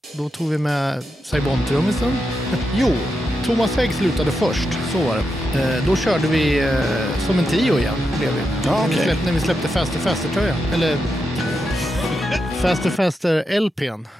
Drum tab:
CC |----------------|----------------|----------------|----------------|
HH |x---x---x---x---|o---o---o---o---|o---o---o---o---|o---o---o---o---|
SD |----------------|----------------|----------------|----------------|
FT |----------------|----------------|----------------|----------------|
BD |----------------|o--o----o-------|o--o----o-----o-|---o----o-------|

CC |----------------|----------------|----------------|----------------|
HH |o---o---o-------|o---o---o---o---|o---o---o---o---|o---o---o---o---|
SD |------------o---|----o-------o---|----o-------o---|----o-------o---|
FT |--------------o-|----------------|----------------|----------------|
BD |o--o----o-------|o--o----o-------|o--o----o-------|o--o----o-------|

CC |----------------|x---------------|
HH |o---o-----------|----o---o---o---|
SD |----o---o---o-o-|----o-------o---|
FT |----------------|----------------|
BD |o--o----o-------|o--o----o--o----|